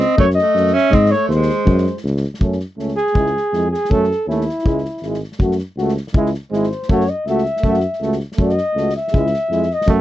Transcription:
0.00 0.17 C4 medium
0.00 0.18 D#5 medium
0.18 0.38 F#2 loud
0.18 0.26 A3 medium
0.18 0.28 C#5 loud
0.18 kick loud
0.30 snare soft
0.36 0.75 D#5 loud
0.36 snare soft
0.40 0.75 A3 medium
0.54 0.75 F#2 loud
0.54 snare soft
0.67 snare soft
0.73 0.96 C#4 loud
0.73 0.93 E5 loud
0.78 snare soft
0.91 1.11 G#2 loud
0.91 1.13 D#5 loud
0.91 kick loud
0.95 1.16 C4 medium
1.06 snare soft
1.11 1.31 A3 medium
1.11 1.28 C#5 loud
1.11 snare soft
1.28 1.49 D#2 loud
1.28 1.99 C5 medium
1.28 snare soft
1.35 2.02 G#3 medium
1.42 snare soft
1.49 snare soft
1.65 1.86 F#2 loud
1.65 kick medium
1.78 snare soft
1.86 snare soft
1.97 snare soft
2.04 2.24 C#2 loud
2.04 snare soft
2.17 snare soft
2.24 snare soft
2.34 snare soft
2.40 2.61 F#2 medium
2.40 2.56 A3 medium
2.40 2.58 C#4 medium
2.40 kick medium
2.52 snare soft
2.59 snare soft
2.77 2.98 C#2 medium
2.77 2.93 A3 medium
2.77 2.94 C#4 medium
2.77 snare soft
2.88 snare soft
2.96 3.67 G#4 loud
2.96 snare soft
3.07 snare soft
3.14 3.35 C#2 medium
3.14 3.29 G#3 medium
3.14 3.31 E4 medium
3.14 kick medium
3.26 snare soft
3.37 snare soft
3.52 3.73 F2 medium
3.52 3.68 G#3 medium
3.52 3.68 E4 medium
3.52 snare soft
3.71 3.92 G#4 loud
3.71 snare soft
3.85 snare soft
3.90 4.11 F#2 loud
3.90 4.06 A3 medium
3.90 4.06 C#4 medium
3.90 4.28 A4 loud
3.90 kick medium
4.04 snare soft
4.11 snare soft
4.27 4.48 D#2 medium
4.27 4.45 A3 medium
4.27 4.42 C#4 medium
4.27 5.18 E4 medium
4.27 snare soft
4.41 snare soft
4.49 snare soft
4.59 snare soft
4.63 4.85 C#2 medium
4.63 4.80 G#3 medium
4.63 4.78 E4 medium
4.63 kick medium
4.78 snare soft
4.85 snare soft
4.97 snare soft
5.02 5.22 G#1 medium
5.02 5.20 G#3 medium
5.02 5.17 E4 medium
5.02 snare soft
5.14 snare soft
5.24 snare soft
5.32 snare soft
5.39 5.60 F#2 medium
5.39 5.56 A3 medium
5.39 5.55 F#4 medium
5.39 kick medium
5.51 snare soft
5.59 snare soft
5.77 5.97 C#2 medium
5.77 5.95 A3 medium
5.77 5.92 F#4 medium
5.77 snare soft
5.89 snare soft
5.97 snare soft
6.07 snare soft
6.13 6.34 C#2 medium
6.13 6.30 G#3 medium
6.13 6.31 E4 medium
6.13 kick loud
6.26 snare soft
6.34 snare soft
6.51 6.72 G#1 medium
6.51 6.66 G#3 medium
6.51 6.68 E4 medium
6.51 6.92 C5 medium
6.51 snare soft
6.63 snare soft
6.71 snare soft
6.82 snare soft
6.89 7.09 F#2 medium
6.89 7.04 A3 medium
6.89 7.06 F#4 medium
6.89 7.11 C#5 medium
6.89 kick medium
7.00 snare soft
7.07 7.28 D#5 medium
7.07 snare soft
7.26 7.47 C#2 medium
7.26 7.43 A3 medium
7.26 7.43 F#4 medium
7.26 8.20 E5 medium
7.26 snare soft
7.38 snare soft
7.45 snare soft
7.56 snare soft
7.62 7.84 F#2 loud
7.62 7.77 A3 medium
7.62 kick medium
7.67 7.81 F#4 medium
7.74 snare soft
7.80 snare soft
7.93 snare soft
8.00 8.21 C#2 medium
8.00 8.16 A3 medium
8.00 snare soft
8.05 8.19 F#4 soft
8.12 snare soft
8.20 snare soft
8.32 snare soft
8.36 8.59 F#2 medium
8.36 8.52 A3 medium
8.36 kick medium
8.42 8.56 F#4 medium
8.42 8.92 D#5 loud
8.49 snare soft
8.58 snare soft
8.75 8.96 C#2 medium
8.75 8.90 A3 medium
8.75 snare soft
8.79 8.93 F#4 medium
8.89 snare soft
8.97 9.75 E5 medium
8.97 snare soft
9.08 9.27 G#3 medium
9.08 snare soft
9.12 9.33 C#2 loud
9.12 9.30 E4 medium
9.12 kick medium
9.26 snare soft
9.34 snare soft
9.49 9.70 F2 medium
9.49 9.65 G#3 medium
9.49 9.66 E4 medium
9.49 snare soft
9.63 snare soft
9.71 9.90 D#5 loud
9.71 snare soft
9.81 snare soft
9.86 10.01 F#2 loud
9.86 10.01 A3 medium
9.86 10.01 F#4 medium
9.86 kick medium

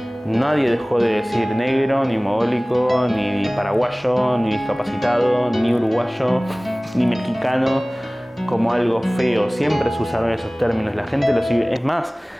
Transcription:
0.00 1.31 G#2 medium
0.00 0.32 G#3 medium
0.00 0.66 B3 medium
0.00 1.18 E4 medium
0.00 0.80 B4 loud
0.34 0.99 G#3 medium
0.67 1.35 B3 medium
1.00 1.34 G#3 medium
1.32 3.39 B2 medium
1.32 2.86 G#4 loud
1.67 3.25 D#4 medium
2.04 2.73 B3 medium
2.40 3.08 G#3 medium
2.74 3.45 B3 medium
2.89 3.41 E5 loud
3.09 3.44 G#3 medium
3.44 5.51 C#3 medium
3.44 4.98 D#5 loud
3.81 5.38 E4 medium
4.16 4.85 G#3 medium
4.51 5.56 C#4 medium
4.86 5.54 G#3 medium
5.02 5.53 C#5 loud
5.21 5.56 G#4 medium
5.53 7.63 A2 medium
5.53 7.11 F#4 loud
5.91 7.50 C#4 medium
6.28 6.65 F#3 medium
6.65 7.00 A3 medium
7.00 7.34 F#3 medium
7.15 7.65 D#5 loud
7.34 7.67 A3 medium
7.66 9.69 B2 medium
7.66 9.16 C#5 loud
8.03 9.56 D#4 medium
8.37 9.01 F#3 medium
8.69 9.35 B3 medium
9.03 9.72 F#3 medium
9.19 9.63 B4 loud
9.36 9.71 F#4 medium
9.63 9.69 A4 medium
9.70 11.73 E2 medium
9.70 11.18 G#4 loud
10.04 11.59 B3 medium
10.38 11.06 E3 medium
10.71 11.76 B2 medium
11.07 11.77 E3 medium
11.22 11.75 E5 loud
11.42 11.77 E4 medium

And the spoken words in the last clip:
Nadie dejó de decir negro, ni mogólico, ni paraguayo, ni discapacitado, ni uruguayo, ni mexicano como algo feo. Siempre se usaron esos términos. La gente lo sigue. Es más,